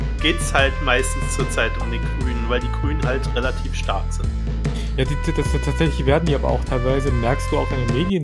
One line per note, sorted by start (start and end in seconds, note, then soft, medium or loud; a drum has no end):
0.00 0.15 A1 medium
0.00 snare medium
0.18 1.81 E1 medium
0.18 0.63 D5 loud
0.18 ride medium
0.41 snare soft
0.59 1.85 C5 loud
0.59 kick loud
0.59 ride medium
0.99 ride medium
1.22 snare soft
1.39 snare loud
1.39 ride medium
1.80 2.17 A1 medium
1.80 ride medium
1.84 2.25 B4 medium
2.03 snare soft
2.21 2.57 A1 loud
2.21 3.84 A4 medium
2.21 kick loud
2.21 ride medium
2.61 3.39 A1 medium
2.61 ride medium
2.83 kick loud
3.02 snare loud
3.02 ride medium
3.25 snare soft
3.42 4.23 E1 medium
3.42 open hi-hat medium
3.65 ride soft
3.83 ride medium
4.24 5.01 A1 loud
4.24 kick medium
4.24 ride medium
4.47 snare soft
4.65 snare loud
4.65 ride medium
4.87 ride soft
5.05 5.41 E1 medium
5.05 6.23 B4 loud
5.05 ride medium
5.27 ride soft
5.45 5.82 B1 loud
5.45 kick loud
5.45 ride medium
5.86 6.64 B1 medium
5.86 ride medium
6.08 kick loud
6.26 snare loud
6.26 ride medium
6.49 snare medium
6.67 8.10 F1 medium
6.67 7.12 D5 loud
6.67 ride medium
6.90 snare soft
7.07 8.10 C5 loud
7.07 kick loud
7.07 ride medium
7.48 ride medium
7.71 snare soft
7.88 snare loud
7.88 ride medium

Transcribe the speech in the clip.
geht's halt meistens zurzeit um die Grünen, weil die Grünen halt relativ stark sind. Ja, die, das, das, tatsächlich werden die aber auch teilweise, merkst du auch in den Medien,